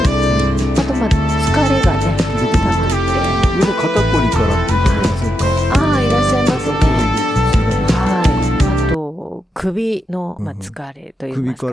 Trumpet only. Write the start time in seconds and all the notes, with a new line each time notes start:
0.07 D5
0.78 A4
2.21 A4
2.93 G4
3.63 B4
4.34 A4
4.70 B4
5.41 C5
5.77 D5
6.48 A4
7.90 A4
8.61 G4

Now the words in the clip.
はうん、あと、まあ、疲れがね、出てくると？溜ま。ってうんよく肩こりからっていう方いませんか、ああ、いらっしゃいます肩こりね。で頭痛が出てくるとはいか。。あと、首の、まあ、うんうん疲れといい首ますかね。